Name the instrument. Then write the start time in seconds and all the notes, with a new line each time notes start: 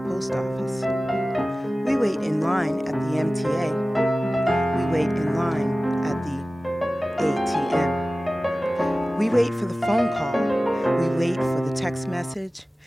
upright piano
Already playing: C3 G3 C4 E4 C5
0.05 G3
0.30 C3 C5
0.59 G3
0.82 C4 E5
1.09 G3 F5
1.35 C#3 G#4 D#5
1.64 G#3
1.87 C#4 G#4 D#5
2.16 G#3
2.42 C#4
2.67 D#4
2.93 C3
3.19 G#3
3.44 C4 C5
3.71 G#3
3.95 C3 A#4 E5
4.22 G3
4.34 E5
4.47 F2 G#4 F5
4.73 C3
4.99 G#3
5.27 C3
5.54 G#3
5.83 C4
6.10 F2
6.65 C5
6.81 C#5
7.02 D#5
7.18 G#3 C4 F4 F5
7.36 G5
7.54 G#5
7.72 F2 G#4 C#5 F5
8.26 D#5
8.44 C#5
8.62 C5
8.78 F3 C#4 D#4 G#4 C#5
9.32 A#2
9.82 F5
9.98 D#5
10.16 F5
10.34 G#3 A#3 C#4 C#5
10.50 C5
10.66 A#4
10.84 C3 F4 G#4 C5
11.37 C3 E4 G4 C5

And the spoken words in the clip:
post office. We wait in line at the MTA. We wait in line at the ATM. We wait for the phone call. We wait for the text message.